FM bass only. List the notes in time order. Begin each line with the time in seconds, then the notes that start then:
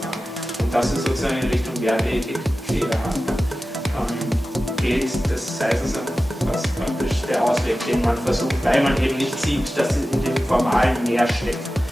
0.83 E1
1.19 D1
1.42 E1
2.12 E1
2.69 E1
3.05 D1
3.28 E1
3.98 E1
4.55 E1
4.91 D1
5.14 E1
5.84 E1
6.41 E1
6.77 D1
7.00 E1
7.93 G1
8.27 E1
8.63 D1
8.86 E1
9.56 E1
10.13 E1
10.49 D1
10.72 E1
11.42 E1